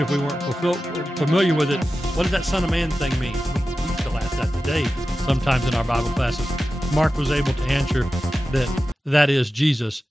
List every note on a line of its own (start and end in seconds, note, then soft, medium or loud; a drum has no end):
0.00 1.81 F3 medium
0.00 8.92 C4 medium
0.00 8.92 F4 medium
0.00 8.92 F5 medium
0.00 8.92 C6 medium
0.08 0.15 F3 medium
0.08 0.14 C4 medium
0.08 closed hi-hat soft
0.19 0.25 C3 medium
0.19 0.26 F3 medium
0.19 closed hi-hat soft
0.30 0.36 C3 medium
0.30 0.36 F4 loud
0.30 closed hi-hat medium
0.40 0.47 F3 medium
0.40 0.47 C4 medium
0.40 closed hi-hat medium
0.51 0.58 C3 medium
0.51 0.58 F3 medium
0.51 closed hi-hat soft
0.62 0.69 C3 medium
0.62 0.69 F4 loud
0.62 closed hi-hat soft
0.73 0.80 F3 medium
0.73 0.79 C4 medium
0.73 closed hi-hat medium
0.84 0.90 C3 medium
0.84 0.91 F3 medium
0.84 closed hi-hat soft
0.95 1.01 C3 medium
0.95 1.02 F4 loud
0.95 closed hi-hat medium
0.95 swell medium
1.06 1.12 F3 medium
1.06 closed hi-hat soft
1.17 1.23 C3 medium
1.17 1.23 F3 loud
1.17 closed hi-hat medium
1.27 1.34 C3 medium
1.27 1.34 F3 medium
1.27 closed hi-hat soft
1.38 1.48 F3 medium
1.38 1.45 F4 medium
1.38 closed hi-hat soft
1.49 1.56 C3 medium
1.49 1.56 D#3 medium
1.49 closed hi-hat soft
1.60 1.66 F4 medium
1.60 closed hi-hat medium
1.71 1.77 C3 medium
1.71 1.81 F#3 loud
1.71 closed hi-hat soft
1.82 8.92 F3 medium
1.82 kick loud
1.82 closed hi-hat medium
1.82 crash loud
1.82 impact medium
1.82 shaker medium
1.93 1.99 F1 medium
1.93 1.99 F3 medium
1.93 closed hi-hat soft
1.93 shaker soft
2.04 2.10 F1 loud
2.04 2.10 F4 loud
2.04 open hi-hat loud
2.14 2.21 F1 loud
2.14 2.21 F3 medium
2.14 closed hi-hat medium
2.14 shaker medium
2.25 2.32 F3 medium
2.25 kick loud
2.25 clap loud
2.25 closed hi-hat medium
2.25 shaker medium
2.36 2.43 F1 medium
2.36 2.43 F4 loud
2.36 closed hi-hat soft
2.36 shaker soft
2.47 2.54 F#1 loud
2.47 2.54 F3 medium
2.47 open hi-hat medium
2.58 2.64 F1 medium
2.58 2.65 F3 medium
2.58 closed hi-hat medium
2.58 shaker medium
2.68 2.75 F4 loud
2.68 kick loud
2.68 closed hi-hat medium
2.68 shaker medium
2.80 2.86 F1 medium
2.80 2.86 F3 medium
2.80 closed hi-hat soft
2.80 shaker soft
2.91 2.97 F1 loud
2.91 2.97 F3 medium
2.91 open hi-hat loud
3.01 3.08 F1 medium
3.01 3.08 F4 loud
3.01 closed hi-hat medium
3.01 shaker medium
3.12 3.19 F3 medium
3.12 kick loud
3.12 clap loud
3.12 closed hi-hat medium
3.12 shaker medium
3.23 3.30 F1 medium
3.23 3.30 F3 medium
3.23 closed hi-hat soft
3.23 shaker soft
3.34 3.41 F1 loud
3.34 3.41 F4 loud
3.34 open hi-hat medium
3.45 3.51 F1 medium
3.45 3.52 F3 medium
3.45 closed hi-hat medium
3.45 shaker medium
3.56 3.62 F3 medium
3.56 kick loud
3.56 closed hi-hat medium
3.56 shaker medium
3.67 3.73 F1 medium
3.67 3.73 F4 loud
3.67 closed hi-hat soft
3.67 shaker soft
3.77 3.84 F1 loud
3.77 3.84 F3 medium
3.77 open hi-hat loud
3.88 3.95 F1 medium
3.88 3.95 F3 medium
3.88 closed hi-hat medium
3.88 shaker medium
3.99 4.06 F4 loud
3.99 kick loud
3.99 clap loud
3.99 closed hi-hat medium
3.99 shaker medium
4.10 4.17 G#1 medium
4.10 4.17 F3 medium
4.10 closed hi-hat soft
4.10 shaker soft
4.21 4.28 G#1 loud
4.21 4.28 F3 medium
4.21 open hi-hat loud
4.32 4.38 G#1 loud
4.32 4.39 F4 loud
4.32 closed hi-hat medium
4.32 shaker medium
4.42 4.49 F3 medium
4.42 kick loud
4.42 closed hi-hat medium
4.42 shaker medium
4.53 4.60 F2 medium
4.53 4.60 F3 medium
4.53 closed hi-hat soft
4.53 shaker soft
4.64 4.71 F2 loud
4.64 4.71 F4 loud
4.64 open hi-hat loud
4.75 4.82 F2 medium
4.75 4.82 F3 medium
4.75 closed hi-hat medium
4.75 shaker medium
4.86 4.93 F3 medium
4.86 kick loud
4.86 clap loud
4.86 closed hi-hat medium
4.86 shaker medium
4.97 5.04 D#1 medium
4.97 5.04 F4 loud
4.97 closed hi-hat soft
4.97 shaker soft
5.08 5.14 D#1 loud
5.08 5.15 F3 medium
5.08 open hi-hat loud
5.18 5.25 D#1 medium
5.18 5.26 F3 medium
5.18 closed hi-hat medium
5.18 shaker medium
5.30 5.36 F4 loud
5.30 kick loud
5.30 closed hi-hat medium
5.30 shaker medium
5.40 5.47 F1 medium
5.40 5.47 F3 medium
5.40 closed hi-hat soft
5.40 shaker soft
5.51 5.58 F1 loud
5.51 5.58 F3 medium
5.51 open hi-hat loud
5.62 5.69 F1 medium
5.62 5.69 F4 loud
5.62 closed hi-hat medium
5.62 shaker medium
5.73 5.80 F3 medium
5.73 kick loud
5.73 clap loud
5.73 closed hi-hat medium
5.73 shaker medium
5.84 5.91 F1 medium
5.84 5.91 F3 medium
5.84 closed hi-hat soft
5.84 shaker soft
5.95 6.01 F#1 loud
5.95 6.02 F4 loud
5.95 open hi-hat loud
6.05 6.12 F1 loud
6.05 6.12 F3 medium
6.05 closed hi-hat medium
6.05 shaker medium
6.17 6.23 F3 medium
6.17 kick loud
6.17 closed hi-hat medium
6.17 shaker medium
6.27 6.34 F1 medium
6.27 6.34 F4 loud
6.27 closed hi-hat soft
6.27 shaker soft
6.38 6.45 F1 loud
6.38 6.45 F3 medium
6.38 open hi-hat loud
6.49 6.56 F1 medium
6.49 6.56 F3 medium
6.49 closed hi-hat medium
6.49 shaker medium
6.60 6.67 F4 loud
6.60 kick loud
6.60 clap loud
6.60 closed hi-hat medium
6.60 shaker medium
6.71 6.78 F1 medium
6.71 6.78 F3 medium
6.71 closed hi-hat soft
6.71 shaker soft
6.82 6.88 F1 loud
6.82 6.89 F3 medium
6.82 open hi-hat loud
6.92 6.99 F1 medium
6.92 6.99 F4 loud
6.92 closed hi-hat medium
6.92 shaker medium
7.03 7.10 F3 medium
7.03 kick loud
7.03 closed hi-hat soft
7.03 shaker medium
7.14 7.21 F1 medium
7.14 7.21 F3 medium
7.14 closed hi-hat soft
7.14 shaker soft
7.25 7.32 F1 loud
7.25 7.32 F4 loud
7.25 open hi-hat loud
7.36 7.43 F1 medium
7.36 7.43 F3 medium
7.36 closed hi-hat medium
7.36 shaker medium
7.47 7.54 F3 medium
7.47 kick loud
7.47 clap loud
7.47 closed hi-hat medium
7.47 shaker medium
7.58 7.64 G#1 medium
7.58 7.65 F4 loud
7.58 closed hi-hat soft
7.58 shaker soft
7.69 7.75 G#1 loud
7.69 7.76 F3 medium
7.69 open hi-hat loud
7.79 7.86 G#1 loud
7.79 7.86 F3 medium
7.79 closed hi-hat medium
7.79 shaker medium
7.91 7.97 F4 loud
7.91 kick loud
7.91 closed hi-hat medium
7.91 shaker medium
8.01 8.08 F2 medium
8.01 8.08 F3 medium
8.01 closed hi-hat soft
8.01 shaker soft
8.12 8.19 F2 loud
8.12 8.19 F3 loud
8.12 open hi-hat loud
8.23 8.30 F2 medium
8.23 8.30 F3 medium
8.23 closed hi-hat medium
8.23 shaker medium
8.34 8.44 F3 medium
8.34 kick loud
8.34 clap loud
8.34 closed hi-hat medium
8.34 shaker medium
8.45 8.51 D#1 medium
8.45 8.52 D#3 medium
8.45 closed hi-hat soft
8.45 shaker soft
8.56 8.62 D#1 loud
8.56 open hi-hat loud
8.67 8.73 D#1 medium
8.67 8.77 F#3 loud
8.67 closed hi-hat medium
8.67 shaker medium
8.77 8.84 F3 medium
8.77 kick loud
8.77 closed hi-hat medium
8.77 shaker medium
8.88 8.92 F1 medium
8.88 8.92 F3 medium
8.88 closed hi-hat soft
8.88 shaker soft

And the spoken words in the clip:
if we weren't fulfill, familiar with it. What does that Son of Man thing mean? We we still ask that today sometimes in our Bible classes. Mark was able to answer that that is Jesus.